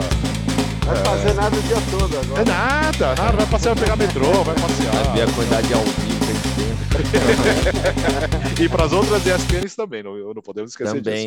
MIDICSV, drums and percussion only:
0, 0, Header, 1, 2, 480
1, 0, Start_track
1, 0, Key_signature, 0, "minor"
1, 0, Tempo, 468750
1, 119, Time_signature, 4, 2, 24, 8
1, 9862, End_track
2, 0, Start_track
2, 0, Title_t, "Drums"
2, 0, Note_on_c, 9, 38, 38
2, 102, Note_off_c, 9, 38, 0
2, 116, Note_on_c, 9, 36, 111
2, 121, Note_on_c, 9, 51, 89
2, 218, Note_off_c, 9, 36, 0
2, 223, Note_off_c, 9, 51, 0
2, 241, Note_on_c, 9, 38, 52
2, 344, Note_off_c, 9, 38, 0
2, 352, Note_on_c, 9, 51, 66
2, 454, Note_off_c, 9, 51, 0
2, 487, Note_on_c, 9, 38, 54
2, 589, Note_off_c, 9, 38, 0
2, 596, Note_on_c, 9, 38, 110
2, 596, Note_on_c, 9, 51, 91
2, 698, Note_off_c, 9, 38, 0
2, 698, Note_off_c, 9, 51, 0
2, 720, Note_on_c, 9, 51, 42
2, 822, Note_off_c, 9, 51, 0
2, 843, Note_on_c, 9, 36, 89
2, 844, Note_on_c, 9, 51, 65
2, 946, Note_off_c, 9, 36, 0
2, 947, Note_off_c, 9, 51, 0
2, 963, Note_on_c, 9, 38, 39
2, 1065, Note_off_c, 9, 38, 0
2, 1074, Note_on_c, 9, 51, 96
2, 1177, Note_off_c, 9, 51, 0
2, 1313, Note_on_c, 9, 36, 100
2, 1319, Note_on_c, 9, 51, 62
2, 1416, Note_off_c, 9, 36, 0
2, 1422, Note_off_c, 9, 51, 0
2, 1440, Note_on_c, 9, 38, 43
2, 1542, Note_off_c, 9, 38, 0
2, 1561, Note_on_c, 9, 38, 122
2, 1565, Note_on_c, 9, 46, 79
2, 1663, Note_off_c, 9, 38, 0
2, 1667, Note_off_c, 9, 46, 0
2, 1681, Note_on_c, 9, 38, 56
2, 1783, Note_off_c, 9, 38, 0
2, 1797, Note_on_c, 9, 51, 66
2, 1801, Note_on_c, 9, 38, 53
2, 1900, Note_off_c, 9, 51, 0
2, 1903, Note_off_c, 9, 38, 0
2, 1915, Note_on_c, 9, 38, 38
2, 2018, Note_off_c, 9, 38, 0
2, 2041, Note_on_c, 9, 51, 93
2, 2044, Note_on_c, 9, 36, 126
2, 2144, Note_off_c, 9, 51, 0
2, 2146, Note_off_c, 9, 36, 0
2, 2154, Note_on_c, 9, 38, 38
2, 2256, Note_off_c, 9, 38, 0
2, 2281, Note_on_c, 9, 51, 63
2, 2383, Note_off_c, 9, 51, 0
2, 2412, Note_on_c, 9, 51, 39
2, 2515, Note_off_c, 9, 51, 0
2, 2521, Note_on_c, 9, 51, 85
2, 2523, Note_on_c, 9, 38, 119
2, 2623, Note_off_c, 9, 51, 0
2, 2626, Note_off_c, 9, 38, 0
2, 2762, Note_on_c, 9, 51, 66
2, 2864, Note_off_c, 9, 51, 0
2, 2883, Note_on_c, 9, 38, 48
2, 2986, Note_off_c, 9, 38, 0
2, 3001, Note_on_c, 9, 51, 88
2, 3103, Note_off_c, 9, 51, 0
2, 3241, Note_on_c, 9, 51, 73
2, 3343, Note_off_c, 9, 51, 0
2, 3364, Note_on_c, 9, 36, 93
2, 3467, Note_off_c, 9, 36, 0
2, 3475, Note_on_c, 9, 38, 123
2, 3477, Note_on_c, 9, 51, 85
2, 3577, Note_off_c, 9, 38, 0
2, 3580, Note_off_c, 9, 51, 0
2, 3599, Note_on_c, 9, 36, 105
2, 3701, Note_off_c, 9, 36, 0
2, 3718, Note_on_c, 9, 51, 70
2, 3821, Note_off_c, 9, 51, 0
2, 3847, Note_on_c, 9, 38, 42
2, 3950, Note_off_c, 9, 38, 0
2, 3954, Note_on_c, 9, 51, 95
2, 3958, Note_on_c, 9, 36, 105
2, 4057, Note_off_c, 9, 51, 0
2, 4060, Note_off_c, 9, 36, 0
2, 4088, Note_on_c, 9, 38, 52
2, 4191, Note_off_c, 9, 38, 0
2, 4196, Note_on_c, 9, 51, 70
2, 4299, Note_off_c, 9, 51, 0
2, 4322, Note_on_c, 9, 38, 48
2, 4424, Note_off_c, 9, 38, 0
2, 4438, Note_on_c, 9, 38, 113
2, 4438, Note_on_c, 9, 51, 80
2, 4540, Note_off_c, 9, 38, 0
2, 4540, Note_off_c, 9, 51, 0
2, 4558, Note_on_c, 9, 51, 51
2, 4660, Note_off_c, 9, 51, 0
2, 4675, Note_on_c, 9, 38, 101
2, 4681, Note_on_c, 9, 51, 77
2, 4778, Note_off_c, 9, 38, 0
2, 4783, Note_off_c, 9, 51, 0
2, 4799, Note_on_c, 9, 51, 85
2, 4803, Note_on_c, 9, 38, 103
2, 4901, Note_off_c, 9, 51, 0
2, 4906, Note_off_c, 9, 38, 0
2, 4911, Note_on_c, 9, 38, 104
2, 4918, Note_on_c, 9, 51, 71
2, 5013, Note_off_c, 9, 38, 0
2, 5020, Note_off_c, 9, 51, 0
2, 5043, Note_on_c, 9, 51, 76
2, 5049, Note_on_c, 9, 38, 111
2, 5145, Note_off_c, 9, 51, 0
2, 5152, Note_off_c, 9, 38, 0
2, 5163, Note_on_c, 9, 51, 69
2, 5164, Note_on_c, 9, 36, 99
2, 5265, Note_off_c, 9, 51, 0
2, 5267, Note_off_c, 9, 36, 0
2, 5274, Note_on_c, 9, 38, 41
2, 5377, Note_off_c, 9, 38, 0
2, 5395, Note_on_c, 9, 46, 82
2, 5399, Note_on_c, 9, 38, 114
2, 5497, Note_off_c, 9, 46, 0
2, 5502, Note_off_c, 9, 38, 0
2, 5527, Note_on_c, 9, 38, 54
2, 5629, Note_off_c, 9, 38, 0
2, 5644, Note_on_c, 9, 38, 107
2, 5646, Note_on_c, 9, 51, 73
2, 5746, Note_off_c, 9, 38, 0
2, 5749, Note_off_c, 9, 51, 0
2, 5768, Note_on_c, 9, 38, 92
2, 5771, Note_on_c, 9, 51, 84
2, 5871, Note_off_c, 9, 38, 0
2, 5874, Note_off_c, 9, 51, 0
2, 5880, Note_on_c, 9, 51, 75
2, 5881, Note_on_c, 9, 38, 115
2, 5982, Note_off_c, 9, 51, 0
2, 5984, Note_off_c, 9, 38, 0
2, 6000, Note_on_c, 9, 51, 84
2, 6007, Note_on_c, 9, 38, 100
2, 6102, Note_off_c, 9, 51, 0
2, 6109, Note_off_c, 9, 38, 0
2, 6128, Note_on_c, 9, 38, 44
2, 6231, Note_off_c, 9, 38, 0
2, 6241, Note_on_c, 9, 51, 56
2, 6242, Note_on_c, 9, 38, 45
2, 6343, Note_off_c, 9, 51, 0
2, 6345, Note_off_c, 9, 38, 0
2, 6360, Note_on_c, 9, 46, 69
2, 6362, Note_on_c, 9, 38, 98
2, 6463, Note_off_c, 9, 46, 0
2, 6465, Note_off_c, 9, 38, 0
2, 6487, Note_on_c, 9, 38, 54
2, 6590, Note_off_c, 9, 38, 0
2, 6593, Note_on_c, 9, 51, 69
2, 6604, Note_on_c, 9, 38, 48
2, 6695, Note_off_c, 9, 51, 0
2, 6706, Note_off_c, 9, 38, 0
2, 6730, Note_on_c, 9, 38, 47
2, 6832, Note_off_c, 9, 38, 0
2, 7081, Note_on_c, 9, 36, 107
2, 7082, Note_on_c, 9, 51, 86
2, 7183, Note_off_c, 9, 36, 0
2, 7184, Note_off_c, 9, 51, 0
2, 7207, Note_on_c, 9, 38, 42
2, 7309, Note_off_c, 9, 38, 0
2, 7319, Note_on_c, 9, 51, 67
2, 7326, Note_on_c, 9, 38, 85
2, 7385, Note_off_c, 9, 51, 0
2, 7385, Note_on_c, 9, 51, 68
2, 7390, Note_off_c, 9, 38, 0
2, 7390, Note_on_c, 9, 38, 84
2, 7446, Note_off_c, 9, 51, 0
2, 7446, Note_on_c, 9, 51, 74
2, 7447, Note_off_c, 9, 38, 0
2, 7447, Note_on_c, 9, 38, 88
2, 7503, Note_off_c, 9, 38, 0
2, 7503, Note_on_c, 9, 38, 86
2, 7505, Note_off_c, 9, 51, 0
2, 7505, Note_on_c, 9, 51, 64
2, 7554, Note_off_c, 9, 51, 0
2, 7554, Note_on_c, 9, 51, 67
2, 7560, Note_off_c, 9, 38, 0
2, 7560, Note_on_c, 9, 38, 88
2, 7613, Note_off_c, 9, 51, 0
2, 7613, Note_on_c, 9, 51, 66
2, 7620, Note_off_c, 9, 38, 0
2, 7620, Note_on_c, 9, 38, 81
2, 7682, Note_off_c, 9, 38, 0
2, 7682, Note_on_c, 9, 38, 85
2, 7688, Note_off_c, 9, 51, 0
2, 7688, Note_on_c, 9, 51, 63
2, 7744, Note_off_c, 9, 38, 0
2, 7744, Note_on_c, 9, 38, 77
2, 7745, Note_off_c, 9, 51, 0
2, 7745, Note_on_c, 9, 51, 66
2, 7805, Note_on_c, 9, 36, 103
2, 7809, Note_off_c, 9, 51, 0
2, 7809, Note_on_c, 9, 51, 80
2, 7846, Note_off_c, 9, 38, 0
2, 7907, Note_off_c, 9, 36, 0
2, 7911, Note_off_c, 9, 51, 0
2, 7922, Note_on_c, 9, 38, 49
2, 8024, Note_off_c, 9, 38, 0
2, 8043, Note_on_c, 9, 51, 68
2, 8145, Note_off_c, 9, 51, 0
2, 8158, Note_on_c, 9, 38, 54
2, 8260, Note_off_c, 9, 38, 0
2, 8273, Note_on_c, 9, 38, 122
2, 8287, Note_on_c, 9, 51, 77
2, 8376, Note_off_c, 9, 38, 0
2, 8389, Note_off_c, 9, 51, 0
2, 8405, Note_on_c, 9, 51, 49
2, 8507, Note_off_c, 9, 51, 0
2, 8521, Note_on_c, 9, 36, 95
2, 8521, Note_on_c, 9, 51, 63
2, 8623, Note_off_c, 9, 51, 0
2, 8624, Note_off_c, 9, 36, 0
2, 8644, Note_on_c, 9, 38, 43
2, 8747, Note_off_c, 9, 38, 0
2, 8767, Note_on_c, 9, 51, 91
2, 8869, Note_off_c, 9, 51, 0
2, 9002, Note_on_c, 9, 51, 62
2, 9004, Note_on_c, 9, 36, 90
2, 9105, Note_off_c, 9, 51, 0
2, 9106, Note_off_c, 9, 36, 0
2, 9126, Note_on_c, 9, 38, 41
2, 9229, Note_off_c, 9, 38, 0
2, 9234, Note_on_c, 9, 46, 83
2, 9240, Note_on_c, 9, 38, 118
2, 9337, Note_off_c, 9, 46, 0
2, 9342, Note_off_c, 9, 38, 0
2, 9362, Note_on_c, 9, 38, 54
2, 9464, Note_off_c, 9, 38, 0
2, 9479, Note_on_c, 9, 38, 52
2, 9480, Note_on_c, 9, 51, 68
2, 9581, Note_off_c, 9, 38, 0
2, 9583, Note_off_c, 9, 51, 0
2, 9606, Note_on_c, 9, 38, 42
2, 9708, Note_off_c, 9, 38, 0
2, 9719, Note_on_c, 9, 51, 98
2, 9723, Note_on_c, 9, 36, 106
2, 9822, Note_off_c, 9, 51, 0
2, 9825, Note_off_c, 9, 36, 0
2, 9862, End_track
0, 0, End_of_file